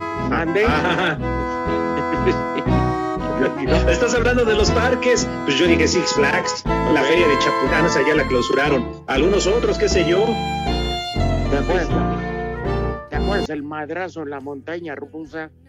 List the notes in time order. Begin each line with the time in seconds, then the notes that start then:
Already playing: E4 G#4
0.16 B1 B2 E3 G#3 B3 E4 G#4
0.45 C4 E4
0.66 E2 E3 G#3 B3 E4 G#4
0.72 D4
1.09 G#3 B3
1.16 B1 B2 E3 G#3 B3 E4 G#4
1.21 B3 E4
1.66 E2 E3 G#3 B3 E4 G#4
2.16 B1 B2 E3 G#3 B3 E4 G#4
2.65 B1 B2 D#3 F#3 B3 D#4 F#4
2.69 D#4 F#4
3.15 F#1 F#2 D#3 F#3 B3 D#4 F#4
3.56 C#4 F4
3.65 B1 B2 D#3 F#3 B3 D#4 F#4
4.16 F#1 F#2 D#3 F#3 B3 D#4 F#4
4.44 C#2 C#4 F4
4.54 D2
4.59 D#2
4.66 E2 E3 A3 B3 E4 A4
4.71 E4
5.16 B1 B2 E3 A3 B3 E4 A4
5.65 E2 E3 G#3 B3 E4 G#4
5.93 G#4 B4
6.15 B1 B2 E3 G#3 B3 E4 G#4
6.30 A4 C5
6.43 G#4 B4
6.65 A1 A2 E3 A3 C4 E4 A4
6.69 E4
7.15 E1 E2 E3 A3 C4 E4 A4 C5 C6
7.65 A1 A2 E3 A3 C4 E4 A4 D5 B5
7.81 A5
8.15 E1 E2 E3 A3 C4 E4 A4 C5 C6
8.28 A4
8.64 D2 D3 F3 A3 D4 E4
9.14 A1 A2 D3 F3 A3 D4 E4 D5
9.68 E5
9.89 D2 D3 F3 A3 D4 E4
9.93 E4
10.17 G5
10.66 A#1 A#2 D3 F3 A#3 D4 F4 F5
11.14 F1 F2 D3 F3 A#3 D4 F4
11.18 F4 E5
11.45 D5
11.88 A#1 A#2 D3 F3 A#3 D4 F4
11.92 G4
12.18 A4
12.55 A#4
12.63 A#1 A#2 D3 A3 A#3 G4 A4 D5
13.11 A#1 A#2 D3 A3 A#3 G4 A4
13.16 G4 F5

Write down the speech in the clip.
Mande. Ah, estás hablando de los parques. Pues yo dije Six Flags, la feria de Chapulano, esa ya la clausuraron. Algunos otros, qué sé yo. ¿Te acuerdas, Sí, la- ¿Te acuerdas el madrazo en la montaña rusa?